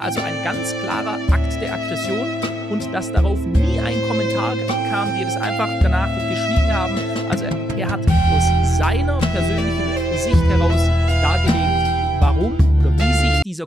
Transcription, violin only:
Already playing: G5
0.17 D5
1.31 E5
3.55 C5
4.69 G5
5.45 F5
5.83 E5
8.09 G5
9.21 E5
9.58 D5
9.96 C5
10.32 B4
10.70 E5
11.08 F5
11.47 G5
13.00 F5

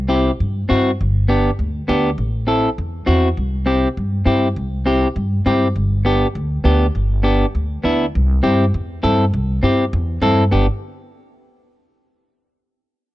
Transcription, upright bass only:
Already playing: C2
0.40 G2
0.71 G2
1.01 G1
1.59 D2
1.89 D2
2.18 A1
2.78 E2
3.08 E2
3.37 C2
3.97 G2
4.26 G2
4.56 C2
5.16 G2
5.46 G2
5.76 G1
6.35 D2
6.65 D2
6.95 G1
7.55 D2
7.84 D2
8.15 C2
8.44 G2
8.74 E2
9.04 G2
9.34 C2
9.63 G2
9.93 E2
10.22 G2
10.52 G1

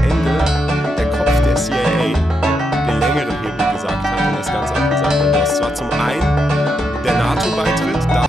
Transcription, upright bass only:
0.11 C#2
0.39 D2
0.98 C#2
1.26 B1
1.55 A1
2.14 E2
2.72 D2
3.30 A1
3.88 G1
4.46 D2
5.04 D2
5.62 A1
6.20 D2
6.78 C#2
7.08 B1
7.37 A1
7.66 A1
7.94 B1

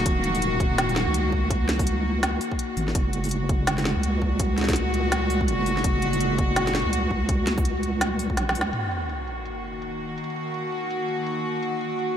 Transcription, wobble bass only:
0.06 D#1
1.07 C#2
2.77 G#1
2.95 F#1
3.96 C#2
5.48 F#1
5.84 F#1
6.86 C#2
8.37 A#1
8.55 C#2

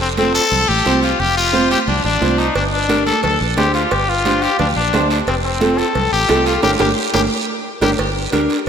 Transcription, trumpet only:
0.01 C4
0.18 C4
0.35 A4
0.68 G4
1.02 F4
1.20 G4
1.37 F4
1.71 G4
1.88 D4
2.05 D4
2.38 D#4
2.56 D4
2.72 D4
3.06 A4
3.23 A4
3.57 G4
3.74 F4
3.92 G4
4.09 F4
4.42 G4
4.60 D4
4.76 D4
5.10 D4
5.28 C4
5.44 C4
5.78 A4
6.12 G4
6.47 F4
6.63 G4
6.79 G4
7.13 G4
7.82 G4

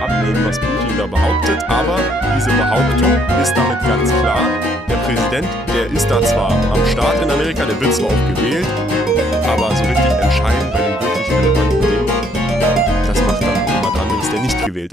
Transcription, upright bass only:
0.07 F1
0.61 A#1
1.15 D#2
1.68 A#1
2.21 G#1
2.74 C#2
3.28 F#2
3.81 C#2
4.34 F2
4.88 A#1
5.41 A#1
5.67 A#1
5.93 G#1
6.20 F#1
6.47 F1
7.00 A#1
7.54 D#2
8.08 C2
8.35 A#1
8.62 G#1
9.14 D#2
9.68 C#2
10.21 C#2
10.47 D#2
10.73 F2
11.27 C2
11.80 A#1
12.33 F1
12.87 F1
13.40 A#1
13.93 D#2
14.47 A#1

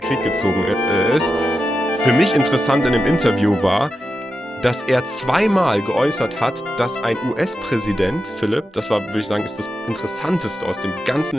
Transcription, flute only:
0.01 A5
0.21 E5
0.42 F5
0.72 G5
1.11 A5
1.19 A#5
1.39 G5
1.59 A5
1.89 G5
1.99 F5
2.29 G5
2.39 F5
2.70 E5
2.80 E5
3.21 D5
4.02 G5
4.42 A5
5.22 G5
6.38 C6
7.16 A5
7.56 G5
9.19 A5
9.98 G5
10.38 G5
11.17 F5

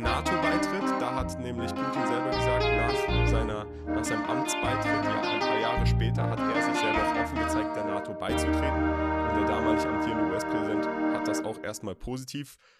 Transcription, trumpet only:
0.07 C4
0.26 C4
0.46 G3
0.83 G3
1.01 C4
1.78 G#3
1.96 C4
2.33 D#4
2.62 F4
2.92 D#4
3.12 D4
3.31 A#3
4.09 A#3
4.27 A#3
4.47 D4
4.66 C4
4.85 A#3
5.04 C4
5.22 D4
5.40 D#4
5.60 D#4
6.36 G#3
6.55 A#3
6.74 D4
6.94 A#3
7.15 A#3
7.38 A#3
8.28 D#4

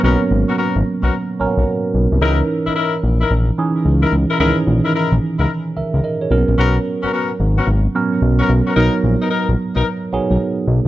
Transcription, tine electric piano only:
Already playing: F#3 A#3 B3 C#4 C#5
0.03 F#3 A#3 C#4 A#4
0.10 B3
1.40 F#3 A#3 C#4 A#4
1.47 B3
2.21 E3 C#4 D#4 A#4
3.58 E3 C#4 D#4 G#4
4.39 D#3 C#4 D#4 G#4
4.46 E3
5.77 A#4 E5
6.04 A#4 D#5
6.21 G#4 C#5
6.30 F#3 A#3 C#4 A#4
6.37 B3
7.94 F#3 B3 C#4 A#4
8.76 F#3 B3 D#4 A#4
10.12 F#3 B3 D#4 G#4

